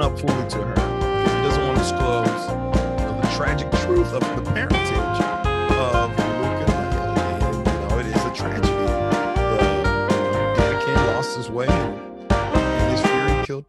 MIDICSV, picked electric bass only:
0, 0, Header, 1, 3, 480
1, 0, Start_track
1, 0, Tempo, 490597
1, 756, Time_signature, 4, 2, 24, 8
1, 13164, End_track
2, 0, Start_track
2, 0, Title_t, "Picked electric bass"
2, 0, Program_c, 0, 34
2, 30, Note_on_c, 0, 29, 84
2, 215, Note_off_c, 0, 29, 0
2, 271, Note_on_c, 0, 31, 91
2, 456, Note_off_c, 0, 31, 0
2, 507, Note_on_c, 0, 35, 83
2, 694, Note_off_c, 0, 35, 0
2, 752, Note_on_c, 0, 34, 84
2, 1030, Note_off_c, 0, 34, 0
2, 1113, Note_on_c, 0, 32, 75
2, 1207, Note_off_c, 0, 32, 0
2, 1232, Note_on_c, 0, 34, 76
2, 1418, Note_off_c, 0, 34, 0
2, 1471, Note_on_c, 0, 38, 81
2, 1658, Note_off_c, 0, 38, 0
2, 1718, Note_on_c, 0, 41, 88
2, 1903, Note_off_c, 0, 41, 0
2, 1957, Note_on_c, 0, 46, 94
2, 2234, Note_off_c, 0, 46, 0
2, 2429, Note_on_c, 0, 34, 82
2, 2526, Note_off_c, 0, 34, 0
2, 2546, Note_on_c, 0, 34, 79
2, 2644, Note_off_c, 0, 34, 0
2, 2681, Note_on_c, 0, 34, 100
2, 2957, Note_off_c, 0, 34, 0
2, 3034, Note_on_c, 0, 32, 76
2, 3130, Note_off_c, 0, 32, 0
2, 3158, Note_on_c, 0, 34, 80
2, 3344, Note_off_c, 0, 34, 0
2, 3400, Note_on_c, 0, 38, 83
2, 3585, Note_off_c, 0, 38, 0
2, 3639, Note_on_c, 0, 41, 88
2, 3881, Note_off_c, 0, 41, 0
2, 3881, Note_on_c, 0, 46, 85
2, 4066, Note_off_c, 0, 46, 0
2, 4249, Note_on_c, 0, 34, 80
2, 4340, Note_off_c, 0, 34, 0
2, 4364, Note_on_c, 0, 31, 84
2, 4456, Note_off_c, 0, 31, 0
2, 4488, Note_on_c, 0, 30, 82
2, 4579, Note_off_c, 0, 30, 0
2, 4603, Note_on_c, 0, 29, 100
2, 4879, Note_off_c, 0, 29, 0
2, 4971, Note_on_c, 0, 32, 77
2, 5061, Note_off_c, 0, 32, 0
2, 5325, Note_on_c, 0, 29, 76
2, 5509, Note_off_c, 0, 29, 0
2, 5566, Note_on_c, 0, 29, 85
2, 5750, Note_off_c, 0, 29, 0
2, 5809, Note_on_c, 0, 32, 85
2, 6175, Note_off_c, 0, 32, 0
2, 6291, Note_on_c, 0, 30, 85
2, 6473, Note_off_c, 0, 30, 0
2, 6530, Note_on_c, 0, 29, 102
2, 6803, Note_off_c, 0, 29, 0
2, 6888, Note_on_c, 0, 32, 80
2, 6979, Note_off_c, 0, 32, 0
2, 7012, Note_on_c, 0, 41, 96
2, 7193, Note_off_c, 0, 41, 0
2, 7249, Note_on_c, 0, 36, 84
2, 7431, Note_off_c, 0, 36, 0
2, 7488, Note_on_c, 0, 38, 91
2, 7731, Note_on_c, 0, 36, 79
2, 7746, Note_off_c, 0, 38, 0
2, 8095, Note_off_c, 0, 36, 0
2, 8210, Note_on_c, 0, 31, 89
2, 8666, Note_off_c, 0, 31, 0
2, 8807, Note_on_c, 0, 31, 80
2, 8898, Note_off_c, 0, 31, 0
2, 9160, Note_on_c, 0, 34, 88
2, 9345, Note_off_c, 0, 34, 0
2, 9401, Note_on_c, 0, 38, 91
2, 9585, Note_off_c, 0, 38, 0
2, 9642, Note_on_c, 0, 43, 99
2, 10119, Note_on_c, 0, 32, 91
2, 10134, Note_off_c, 0, 43, 0
2, 10304, Note_off_c, 0, 32, 0
2, 10359, Note_on_c, 0, 31, 91
2, 10524, Note_off_c, 0, 31, 0
2, 10719, Note_on_c, 0, 31, 100
2, 10883, Note_off_c, 0, 31, 0
2, 11440, Note_on_c, 0, 31, 101
2, 11603, Note_off_c, 0, 31, 0
2, 12036, Note_on_c, 0, 31, 99
2, 12200, Note_off_c, 0, 31, 0
2, 12279, Note_on_c, 0, 36, 97
2, 12461, Note_off_c, 0, 36, 0
2, 12518, Note_on_c, 0, 31, 91
2, 12700, Note_off_c, 0, 31, 0
2, 12996, Note_on_c, 0, 34, 81
2, 13164, Note_off_c, 0, 34, 0
2, 13164, End_track
3, 0, Start_track
3, 0, Title_t, "Muted picked electric bass strokes"
3, 5216, Note_on_c, 9, 29, 47
3, 5314, Note_off_c, 9, 29, 0
3, 9045, Note_on_c, 9, 29, 47
3, 9143, Note_off_c, 9, 29, 0
3, 12882, Note_on_c, 9, 29, 48
3, 12980, Note_off_c, 9, 29, 0
3, 13164, End_track
0, 0, End_of_file